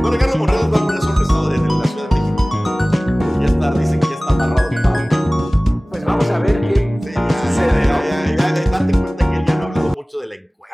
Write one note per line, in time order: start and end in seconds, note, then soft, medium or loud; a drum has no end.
0.00 0.13 D#2 loud
0.00 1.28 D#3 medium
0.00 5.63 F#3 medium
0.00 0.27 C#4 medium
0.00 1.28 C#4 medium
0.00 0.27 F4 medium
0.00 0.27 F#4 medium
0.00 0.28 A#4 medium
0.00 0.29 C#6 medium
0.06 closed hi-hat soft
0.20 muted slap bass stroke soft
0.20 kick loud
0.20 closed hi-hat medium
0.20 muted conga soft
0.34 0.44 D#3 loud
0.48 0.65 C#4 loud
0.48 0.65 F4 loud
0.48 0.65 F#4 medium
0.48 0.65 A#4 loud
0.48 kick medium
0.48 closed hi-hat medium
0.48 muted conga soft
0.48 high conga medium
0.62 0.72 D#2 medium
0.62 closed hi-hat medium
0.74 0.85 D#3 loud
0.74 1.09 C#4 medium
0.74 1.09 F4 medium
0.74 1.09 F#4 medium
0.74 1.09 G#4 medium
0.74 0.90 D#6 medium
0.74 snare loud
0.74 clap medium
0.74 high conga medium
0.88 1.02 F#6 loud
0.88 high conga medium
1.02 1.13 D#2 medium
1.02 1.15 D#6 medium
1.02 open hi-hat medium
1.02 low conga medium
1.16 1.26 F#1 loud
1.16 1.30 D#6 loud
1.16 kick medium
1.16 closed hi-hat medium
1.29 1.50 G#1 loud
1.29 3.19 G#3 medium
1.29 1.36 A#3 medium
1.29 3.19 B3 medium
1.29 1.81 D#4 medium
1.29 1.81 F#4 medium
1.29 1.81 A#4 medium
1.29 1.72 C#6 loud
1.29 kick loud
1.29 closed hi-hat medium
1.36 1.84 B3 medium
1.57 1.77 G#1 loud
1.57 closed hi-hat medium
1.57 high conga medium
1.70 2.12 B5 medium
1.70 closed hi-hat medium
1.84 snare loud
1.84 clap medium
1.84 muted conga soft
1.98 closed hi-hat soft
2.11 2.32 G#1 loud
2.11 2.45 B3 medium
2.11 2.45 D#4 medium
2.11 2.46 F#4 medium
2.11 2.46 A#4 medium
2.11 2.39 A#5 medium
2.11 kick medium
2.11 closed hi-hat medium
2.11 muted conga soft
2.11 high conga medium
2.11 low conga medium
2.25 closed hi-hat medium
2.38 2.52 B5 medium
2.38 kick loud
2.38 closed hi-hat medium
2.51 2.63 G#2 medium
2.51 2.66 C#6 medium
2.51 closed hi-hat soft
2.65 2.83 B3 medium
2.65 2.83 D#4 medium
2.65 2.83 F#4 medium
2.65 2.83 A#4 loud
2.65 2.80 D#6 medium
2.65 closed hi-hat medium
2.65 high conga medium
2.79 2.90 G#1 loud
2.79 3.30 F#6 medium
2.79 closed hi-hat medium
2.93 3.20 B3 medium
2.93 3.21 D#4 medium
2.93 3.19 F#4 medium
2.93 3.21 C#5 medium
2.93 snare loud
2.93 clap medium
2.93 high conga medium
3.06 3.17 B1 medium
3.06 high conga medium
3.20 3.31 D#2 loud
3.20 5.64 D#3 medium
3.20 4.08 C#4 medium
3.20 5.64 C#4 medium
3.20 4.08 F4 medium
3.20 4.08 F#4 medium
3.20 4.08 A#4 medium
3.20 5.64 F5 medium
3.20 open hi-hat medium
3.20 muted conga soft
3.20 low conga medium
3.34 3.48 C#2 medium
3.34 closed hi-hat medium
3.47 3.68 D#2 loud
3.47 kick loud
3.47 closed hi-hat medium
3.47 muted conga soft
3.47 low conga medium
3.61 closed hi-hat soft
3.75 3.96 D#2 loud
3.75 closed hi-hat medium
3.75 muted conga soft
3.75 high conga medium
3.89 closed hi-hat medium
4.02 4.22 C#6 medium
4.02 snare loud
4.02 clap medium
4.02 muted conga soft
4.21 4.40 D#6 medium
4.30 4.50 D#2 loud
4.30 4.64 C#4 medium
4.30 4.64 F4 medium
4.30 4.64 F#4 medium
4.30 4.64 A#4 medium
4.30 kick loud
4.30 closed hi-hat medium
4.30 muted conga soft
4.30 high conga medium
4.30 low conga medium
4.40 4.58 F#6 medium
4.40 closed hi-hat medium
4.57 4.76 G#6 loud
4.57 kick loud
4.57 closed hi-hat medium
4.70 4.81 A#2 loud
4.70 closed hi-hat soft
4.76 4.95 F#6 medium
4.84 4.94 A#1 medium
4.84 5.01 C#4 medium
4.84 5.01 F4 medium
4.84 5.01 F#4 medium
4.84 5.02 G#4 loud
4.84 kick loud
4.84 closed hi-hat medium
4.84 high conga medium
4.95 5.08 A#2 medium
4.95 5.13 G#6 loud
4.95 closed hi-hat medium
5.11 5.22 D#3 loud
5.11 5.46 C#4 medium
5.11 5.46 F4 medium
5.11 5.46 F#4 medium
5.11 5.46 A#4 medium
5.11 5.31 D#6 medium
5.11 snare loud
5.11 clap medium
5.11 muted conga soft
5.11 high conga medium
5.25 5.36 D#2 loud
5.25 high conga medium
5.32 5.65 C#6 medium
5.39 open hi-hat medium
5.39 muted conga soft
5.39 low conga medium
5.53 5.63 G#1 medium
5.53 kick loud
5.53 closed hi-hat medium
5.66 5.77 A#1 loud
5.66 7.56 G#3 medium
5.66 7.56 A#3 medium
5.66 7.56 D4 medium
5.66 kick loud
5.66 closed hi-hat medium
5.66 muted conga soft
5.66 low conga medium
5.93 closed hi-hat medium
5.93 high conga medium
6.06 6.17 A#1 medium
6.06 6.75 D4 medium
6.06 6.75 F4 medium
6.06 6.75 G#4 medium
6.06 6.75 A#4 loud
6.20 6.41 A#2 medium
6.20 snare loud
6.20 clap medium
6.20 closed hi-hat medium
6.20 muted conga soft
6.48 kick medium
6.48 closed hi-hat medium
6.48 muted conga soft
6.48 high conga medium
6.48 low conga medium
6.62 6.72 G#2 medium
6.75 6.96 A#2 loud
6.75 kick loud
6.75 closed hi-hat medium
6.75 muted conga soft
7.02 closed hi-hat medium
7.02 high conga medium
7.15 7.27 A#1 medium
7.15 7.57 D4 loud
7.15 7.56 F4 loud
7.15 7.57 G#4 loud
7.15 7.56 A#4 loud
7.29 snare loud
7.29 clap medium
7.29 closed hi-hat medium
7.29 muted conga soft
7.29 high conga medium
7.43 7.54 F2 medium
7.43 high conga medium
7.57 7.67 D#2 medium
7.57 9.94 D#3 medium
7.57 9.94 F#3 medium
7.57 8.22 C#4 loud
7.57 9.94 C#4 medium
7.57 8.22 F4 medium
7.57 8.23 F#4 medium
7.57 8.23 A#4 loud
7.57 open hi-hat medium
7.57 low conga medium
7.71 7.81 C#2 medium
7.71 kick medium
7.84 7.95 D#2 loud
7.84 kick loud
7.84 closed hi-hat medium
7.84 low conga medium
8.11 closed hi-hat medium
8.11 muted conga soft
8.11 high conga medium
8.26 8.36 D#2 medium
8.39 8.59 D#3 loud
8.39 8.73 C#4 medium
8.39 8.73 F4 medium
8.39 8.73 F#4 medium
8.39 8.73 A#4 loud
8.39 snare loud
8.39 clap medium
8.39 closed hi-hat medium
8.66 kick loud
8.66 closed hi-hat medium
8.66 muted conga soft
8.66 high conga medium
8.66 low conga medium
8.79 9.00 F#2 medium
8.79 closed hi-hat soft
8.93 9.10 C#4 medium
8.93 9.10 F4 medium
8.93 9.10 F#4 medium
8.93 9.11 A#4 medium
8.93 kick loud
8.93 closed hi-hat medium
8.93 muted conga soft
9.07 closed hi-hat medium
9.20 9.41 D#2 medium
9.20 9.38 C#4 medium
9.20 9.38 F4 medium
9.20 9.38 F#4 medium
9.20 9.38 A#4 loud
9.20 9.34 A#5 medium
9.20 kick loud
9.20 closed hi-hat medium
9.20 high conga medium
9.35 9.47 G#5 medium
9.48 9.58 D#3 medium
9.48 9.65 C#4 medium
9.48 9.65 F4 medium
9.48 9.65 F#4 medium
9.48 9.66 A#4 medium
9.48 9.94 F#5 medium
9.48 snare loud
9.48 clap medium
9.48 closed hi-hat medium
9.48 high conga medium
9.62 high conga medium
9.75 9.85 D#2 medium
9.75 9.94 C#4 medium
9.75 9.94 F4 medium
9.75 9.94 F#4 medium
9.75 9.94 A#4 medium
9.75 open hi-hat medium
9.75 muted conga soft
9.75 low conga medium
9.89 9.94 F#1 medium